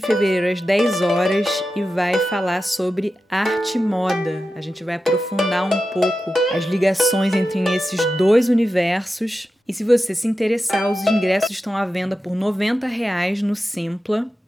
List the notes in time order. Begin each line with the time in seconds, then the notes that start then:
0.03 D5
0.10 B4
0.79 D5
0.86 D5
0.93 D5
1.02 D5
1.09 D5
1.16 D5
1.25 D5
1.32 D5
1.46 D3 D5
2.13 B4
3.45 A2 A4
4.09 G4
5.06 B4
5.39 D3 D5
5.71 E5
6.02 E5
6.35 D5
7.00 B4
7.33 A4
7.66 D5
7.99 B4
10.70 G3 G5
11.07 E5
11.42 E5